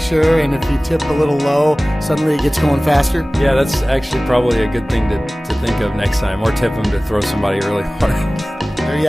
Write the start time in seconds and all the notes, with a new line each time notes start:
Already playing: B1 E3 B3 D#4
0.22 G#1 C#3 E3 B3 D#4, kick, closed hi-hat
0.61 C#2 E3 B3 D#4, kick, cross-stick, closed hi-hat
0.99 C#3 E3 B3, cross-stick, closed hi-hat
1.03 D#4
1.39 B3 D#4, closed hi-hat
1.43 E3
1.78 G#1 G#2 D#3 F#3 C4 D#4, kick, closed hi-hat
2.17 F#3 C4 D#4, closed hi-hat
2.39 G#1, cross-stick
2.56 D#2 D#3 F#3 C4 D#4, cross-stick, closed hi-hat
2.95 C2 F#3 C4 D#4, kick, closed hi-hat
3.34 D#2 G#2 D#3 F#3 C4 D#4, kick, closed hi-hat
3.72 G#1 C4 D#4, kick, cross-stick, closed hi-hat
3.76 F#3
4.10 G#1 D#3 F#3 C4, cross-stick, closed hi-hat
4.15 D#4
4.50 F#1 F#3 C4 D#4, closed hi-hat
4.88 C#2 C#3 E3 B3 D#4, kick, closed hi-hat
5.27 B3 D#4, closed hi-hat
5.31 E3
5.50 C#2, cross-stick
5.66 G#1 C#3 E3 B3, cross-stick, closed hi-hat
5.70 D#4
6.05 B1 E3 B3 D#4, kick, closed hi-hat
6.44 G#1 C#3 E3 B3 D#4, kick, closed hi-hat
6.83 C#2 E3 B3 D#4, kick, cross-stick, closed hi-hat
7.22 C#3 E3 B3, cross-stick, closed hi-hat
7.26 D#4
7.61 B3 D#4, closed hi-hat
7.65 E3
8.00 G#1 G#2 D#3 F#3 C4 D#4, kick, closed hi-hat
8.38 C4 D#4, closed hi-hat
8.43 F#3
8.61 G#1, cross-stick
8.77 D#2 D#3 F#3 C4, cross-stick, closed hi-hat
8.81 D#4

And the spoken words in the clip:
sure, and if you tip a little low, suddenly it gets going faster? Yeah, that's actually probably a good thing to, to think of next time, or tip them to throw somebody really hard. there you